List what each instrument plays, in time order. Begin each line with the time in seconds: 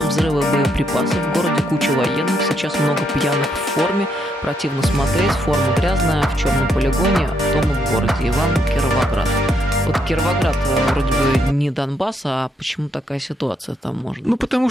Already playing: analog synth pad G2 G3 A#3 D4, supersaw synth G3 A#3 D4 A#4 D5, grand piano G3 A#3 D4 A#4, riser
0.07 closed hi-hat
0.18 supersaw synth G3 A#3 D4 A#4 F5, kick, snare, closed hi-hat
0.30 closed hi-hat
0.40 grand piano G3 A#3 D4 A#4, open hi-hat
0.53 supersaw synth G3 A#3 D4 A#4 F5, closed hi-hat
0.65 kick, snare, closed hi-hat
0.76 closed hi-hat
0.88 supersaw synth G3 A#3 D4 A#4 F5, open hi-hat
1.00 closed hi-hat
1.10 grand piano G3 A#3 D4 A#4, supersaw synth G3 A#3 D4 A#4 D5, kick, snare, closed hi-hat
1.23 closed hi-hat
1.35 snare, open hi-hat
1.46 supersaw synth G3 A#3 D4 A#4 D5, closed hi-hat
1.58 kick, snare, closed hi-hat
1.69 closed hi-hat
1.81 supersaw synth G3 A#3 D4 A#4 D5, snare, open hi-hat
1.93 closed hi-hat
2.03 grand piano G3 A#3 D4 A#4, supersaw synth G3 A#3 D4 A#4 D5, kick, snare, closed hi-hat
2.16 closed hi-hat
2.28 snare, open hi-hat
2.39 supersaw synth G3 A#3 D4 A#4 D5, closed hi-hat
2.51 kick, snare, closed hi-hat
2.63 closed hi-hat
2.74 supersaw synth G3 A#3 D4 A#4 D5, snare, open hi-hat
2.86 closed hi-hat
2.96 grand piano G3 A#3 D4 A#4, supersaw synth A#3 D4 A#4 D5, kick, snare, closed hi-hat
3.09 snare, closed hi-hat
3.21 snare, open hi-hat
3.32 supersaw synth G3 A#3 D4 A#4 D5, snare, closed hi-hat
3.43 grand piano G3 A#3 D4 A#4, kick, snare, closed hi-hat
3.56 snare, closed hi-hat
3.67 snare, open hi-hat
3.79 supersaw synth G3 A#3 D4 A#4 D5, snare, closed hi-hat
4.83 analog synth bass G1, supersaw synth G3 A#3 D4 A#4 D5, analog synth pad G3 G4 A#4 D5, analog synth lead D5, kick, closed hi-hat, crash, impact
4.95 finger snap, closed hi-hat
5.07 open hi-hat
5.18 analog synth bass G1, supersaw synth G3 A#3 D4 A#4 D5, analog synth lead D5, closed hi-hat
5.30 kick, clap, closed hi-hat
5.42 closed hi-hat
5.53 analog synth bass G1, supersaw synth G3 A#3 D4 A#4 D5, analog synth lead D5, open hi-hat
5.65 closed hi-hat
5.76 analog synth bass G1, supersaw synth G3 A#3 D4 A#4 F5, analog synth lead F5, kick, closed hi-hat
5.88 closed hi-hat
6.00 finger snap, open hi-hat
6.11 closed hi-hat
6.23 analog synth bass G1, supersaw synth G3 A#3 D4 A#4 F5, analog synth lead F5, kick, clap, closed hi-hat
6.35 closed hi-hat
6.46 analog synth bass G1, supersaw synth G3 A#3 D4 A#4 F5, analog synth lead F5, open hi-hat
6.58 closed hi-hat
6.70 analog synth bass G1, supersaw synth G3 A#3 D4 A#4 D5, analog synth lead D5, kick, closed hi-hat
6.81 finger snap, closed hi-hat
6.93 open hi-hat
7.04 analog synth bass G1, supersaw synth G3 A#3 D4 A#4 D5, analog synth lead D5, closed hi-hat
7.16 kick, clap, closed hi-hat
7.28 closed hi-hat
7.39 analog synth bass G1, supersaw synth G3 A#3 D4 A#4 D5, analog synth lead D5, open hi-hat
7.51 closed hi-hat
7.63 analog synth bass G1, supersaw synth G3 A#3 D4 A#4 F5, analog synth lead F5, kick, closed hi-hat
7.74 closed hi-hat
7.86 open hi-hat
7.98 closed hi-hat
8.09 analog synth bass G1, supersaw synth G3 A#3 D4 A#4 F5, analog synth lead F5, kick, clap, closed hi-hat
8.21 closed hi-hat
8.32 analog synth bass G1, supersaw synth G3 A#3 D4 A#4 F5, analog synth lead F5, open hi-hat
8.44 closed hi-hat
8.56 analog synth bass G1, supersaw synth G3 A#3 D4 A#4 D5, analog synth lead D5, kick, closed hi-hat
8.67 finger snap, closed hi-hat
8.79 open hi-hat
8.91 analog synth bass G1, supersaw synth G3 A#3 D4 A#4 D5, analog synth lead D5, closed hi-hat
9.02 kick, clap, closed hi-hat
9.14 closed hi-hat
9.25 analog synth bass G1, supersaw synth G3 A#3 D4 A#4 D5, analog synth lead D5, open hi-hat
9.37 closed hi-hat
9.49 analog synth bass G1, supersaw synth G3 A#3 D4 A#4 F5, analog synth lead F5, kick, closed hi-hat
9.60 closed hi-hat
9.72 finger snap, open hi-hat
9.84 closed hi-hat
9.95 analog synth bass G1, supersaw synth G3 A#3 D4 A#4 F5, analog synth lead F5, kick, clap, closed hi-hat
10.07 closed hi-hat
10.18 analog synth bass G1, supersaw synth G3 A#3 D4 A#4 F5, analog synth lead F5, open hi-hat
10.30 closed hi-hat
10.42 analog synth bass G1, supersaw synth G3 A#3 D4 A#4 D5, analog synth lead D5, kick, closed hi-hat
10.53 finger snap, closed hi-hat
10.65 open hi-hat
10.77 analog synth bass G1, supersaw synth G3 A#3 D4 A#4 D5, analog synth lead D5, finger snap, closed hi-hat
10.88 kick, clap, closed hi-hat
11.00 closed hi-hat
11.11 analog synth bass G1, supersaw synth G3 A#3 D4 A#4 D5, analog synth lead D5, open hi-hat
11.23 closed hi-hat
11.35 analog synth bass G1, supersaw synth G3 A#3 D4 A#4 F5, analog synth lead F5, kick, closed hi-hat
11.46 closed hi-hat